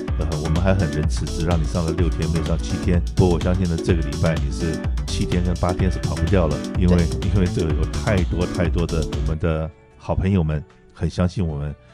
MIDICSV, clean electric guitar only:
0, 0, Header, 1, 3, 480
1, 0, Start_track
1, 0, Tempo, 476190
1, 80, Time_signature, 4, 2, 24, 8
1, 9422, End_track
2, 0, Start_track
2, 0, Title_t, "Clean electric guitar"
2, 0, Program_c, 0, 27
2, 75, Note_on_c, 0, 62, 109
2, 81, Note_on_c, 0, 66, 99
2, 87, Note_on_c, 0, 73, 118
2, 265, Note_off_c, 0, 62, 0
2, 268, Note_off_c, 0, 66, 0
2, 271, Note_off_c, 0, 73, 0
2, 447, Note_on_c, 0, 62, 85
2, 453, Note_on_c, 0, 66, 77
2, 459, Note_on_c, 0, 73, 98
2, 556, Note_off_c, 0, 62, 0
2, 559, Note_off_c, 0, 66, 0
2, 562, Note_off_c, 0, 73, 0
2, 794, Note_on_c, 0, 62, 85
2, 800, Note_on_c, 0, 66, 79
2, 807, Note_on_c, 0, 74, 94
2, 1037, Note_off_c, 0, 62, 0
2, 1040, Note_off_c, 0, 66, 0
2, 1043, Note_off_c, 0, 74, 0
2, 1513, Note_on_c, 0, 62, 88
2, 1519, Note_on_c, 0, 66, 78
2, 1525, Note_on_c, 0, 73, 97
2, 1704, Note_off_c, 0, 62, 0
2, 1707, Note_off_c, 0, 66, 0
2, 1710, Note_off_c, 0, 73, 0
2, 1992, Note_on_c, 0, 62, 110
2, 1999, Note_on_c, 0, 66, 100
2, 2005, Note_on_c, 0, 73, 122
2, 2183, Note_off_c, 0, 62, 0
2, 2187, Note_off_c, 0, 66, 0
2, 2190, Note_off_c, 0, 73, 0
2, 2368, Note_on_c, 0, 62, 87
2, 2375, Note_on_c, 0, 66, 79
2, 2380, Note_on_c, 0, 73, 95
2, 2477, Note_off_c, 0, 62, 0
2, 2480, Note_off_c, 0, 66, 0
2, 2483, Note_off_c, 0, 73, 0
2, 2712, Note_on_c, 0, 62, 86
2, 2717, Note_on_c, 0, 66, 79
2, 2724, Note_on_c, 0, 73, 94
2, 2956, Note_off_c, 0, 62, 0
2, 2959, Note_off_c, 0, 66, 0
2, 2962, Note_off_c, 0, 73, 0
2, 3432, Note_on_c, 0, 62, 83
2, 3439, Note_on_c, 0, 66, 80
2, 3445, Note_on_c, 0, 73, 96
2, 3624, Note_off_c, 0, 62, 0
2, 3627, Note_off_c, 0, 66, 0
2, 3630, Note_off_c, 0, 73, 0
2, 3914, Note_on_c, 0, 64, 111
2, 3920, Note_on_c, 0, 67, 102
2, 3926, Note_on_c, 0, 74, 120
2, 4104, Note_off_c, 0, 64, 0
2, 4107, Note_off_c, 0, 67, 0
2, 4110, Note_off_c, 0, 74, 0
2, 4289, Note_on_c, 0, 64, 85
2, 4295, Note_on_c, 0, 67, 76
2, 4301, Note_on_c, 0, 74, 96
2, 4397, Note_off_c, 0, 64, 0
2, 4400, Note_off_c, 0, 67, 0
2, 4403, Note_off_c, 0, 74, 0
2, 4634, Note_on_c, 0, 64, 84
2, 4639, Note_on_c, 0, 67, 79
2, 4646, Note_on_c, 0, 74, 95
2, 4877, Note_off_c, 0, 64, 0
2, 4880, Note_off_c, 0, 67, 0
2, 4883, Note_off_c, 0, 74, 0
2, 5355, Note_on_c, 0, 64, 87
2, 5361, Note_on_c, 0, 67, 79
2, 5366, Note_on_c, 0, 74, 94
2, 5545, Note_off_c, 0, 64, 0
2, 5548, Note_off_c, 0, 67, 0
2, 5550, Note_off_c, 0, 74, 0
2, 5834, Note_on_c, 0, 64, 110
2, 5840, Note_on_c, 0, 67, 98
2, 5846, Note_on_c, 0, 74, 123
2, 6025, Note_off_c, 0, 64, 0
2, 6027, Note_off_c, 0, 67, 0
2, 6030, Note_off_c, 0, 74, 0
2, 6209, Note_on_c, 0, 64, 85
2, 6216, Note_on_c, 0, 67, 78
2, 6222, Note_on_c, 0, 74, 93
2, 6317, Note_off_c, 0, 64, 0
2, 6320, Note_off_c, 0, 67, 0
2, 6324, Note_off_c, 0, 74, 0
2, 6552, Note_on_c, 0, 64, 86
2, 6558, Note_on_c, 0, 67, 81
2, 6564, Note_on_c, 0, 74, 94
2, 6796, Note_off_c, 0, 64, 0
2, 6799, Note_off_c, 0, 67, 0
2, 6802, Note_off_c, 0, 74, 0
2, 7275, Note_on_c, 0, 64, 88
2, 7281, Note_on_c, 0, 67, 80
2, 7287, Note_on_c, 0, 74, 95
2, 7465, Note_off_c, 0, 64, 0
2, 7468, Note_off_c, 0, 67, 0
2, 7471, Note_off_c, 0, 74, 0
2, 7754, Note_on_c, 0, 62, 108
2, 7759, Note_on_c, 0, 66, 104
2, 7765, Note_on_c, 0, 73, 124
2, 7944, Note_off_c, 0, 62, 0
2, 7947, Note_off_c, 0, 66, 0
2, 7950, Note_off_c, 0, 73, 0
2, 8129, Note_on_c, 0, 62, 85
2, 8136, Note_on_c, 0, 66, 80
2, 8142, Note_on_c, 0, 73, 95
2, 8237, Note_off_c, 0, 62, 0
2, 8241, Note_off_c, 0, 66, 0
2, 8244, Note_off_c, 0, 73, 0
2, 8476, Note_on_c, 0, 62, 86
2, 8481, Note_on_c, 0, 66, 77
2, 8487, Note_on_c, 0, 73, 94
2, 8718, Note_off_c, 0, 62, 0
2, 8721, Note_off_c, 0, 66, 0
2, 8724, Note_off_c, 0, 73, 0
2, 9192, Note_on_c, 0, 62, 86
2, 9198, Note_on_c, 0, 66, 82
2, 9205, Note_on_c, 0, 73, 99
2, 9383, Note_off_c, 0, 62, 0
2, 9386, Note_off_c, 0, 66, 0
2, 9390, Note_off_c, 0, 73, 0
2, 9422, End_track
3, 0, Start_track
3, 0, Title_t, "Muted clean electric guitar strokes"
3, 690, Note_on_c, 9, 29, 32
3, 791, Note_off_c, 9, 29, 0
3, 1272, Note_on_c, 9, 29, 32
3, 1373, Note_off_c, 9, 29, 0
3, 1888, Note_on_c, 9, 29, 114
3, 1988, Note_off_c, 9, 29, 0
3, 2609, Note_on_c, 9, 29, 32
3, 2710, Note_off_c, 9, 29, 0
3, 3195, Note_on_c, 9, 29, 31
3, 3296, Note_off_c, 9, 29, 0
3, 3807, Note_on_c, 9, 29, 116
3, 3908, Note_off_c, 9, 29, 0
3, 4528, Note_on_c, 9, 29, 32
3, 4628, Note_off_c, 9, 29, 0
3, 5114, Note_on_c, 9, 29, 33
3, 5214, Note_off_c, 9, 29, 0
3, 5728, Note_on_c, 9, 29, 113
3, 5829, Note_off_c, 9, 29, 0
3, 6448, Note_on_c, 9, 29, 32
3, 6548, Note_off_c, 9, 29, 0
3, 7033, Note_on_c, 9, 29, 33
3, 7134, Note_off_c, 9, 29, 0
3, 7649, Note_on_c, 9, 29, 115
3, 7750, Note_off_c, 9, 29, 0
3, 8371, Note_on_c, 9, 29, 33
3, 8472, Note_off_c, 9, 29, 0
3, 8954, Note_on_c, 9, 29, 32
3, 9055, Note_off_c, 9, 29, 0
3, 9422, End_track
0, 0, End_of_file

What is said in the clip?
呃，我们还很仁慈，只让你上了六天，没上七天。不过我相信呢，这个礼拜你是七天跟八天是跑不掉了，因为因为这个有太多太多的我们的好朋友们很相信我们。